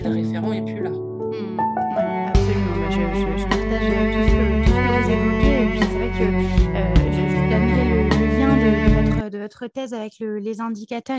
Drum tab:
CC |------|x-----|------|------|
HH |------|-xxxxx|xxxxxx|xxxxxx|
SD |------|---r--|---r--|---r--|
BD |------|o----o|o-o--o|o----o|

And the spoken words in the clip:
le référent est plus là. Mmh. oui, absolument. Bah, je, partage tout ce, que, tout ce que vous évoquez. Et puis, c'est vrai que euh, je, donnerai le, lien de, votre, thèse avec les indicateurs.